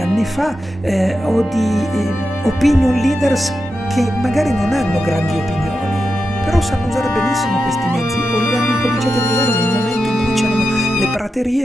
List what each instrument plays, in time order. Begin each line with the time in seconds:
Already playing: cello G2, viola C4, violin D#4 D#5
0.44 cello F#2
0.98 viola C4, violin D4
1.50 cello F#2, violin D5
2.07 viola C4, violin D4
2.66 cello F#2, violin A5
3.21 viola C4, violin D4
3.72 cello G2, viola A#3, violin G4 G5
4.25 viola A#3, violin G4 D#5
4.76 cello G2
5.26 viola A#3, violin G4
5.77 cello G2, violin D5
6.32 viola A#3, violin G4
6.89 cello A#2, viola D4, violin G4 A#5
7.44 viola C4
7.96 viola A#3, violin A#4 D6
8.46 viola D4
8.95 viola C4, violin A4 F6
9.48 viola A#3
9.91 violin F6
9.96 cello C3, viola A3, violin D#6
11.01 viola C4, violin G4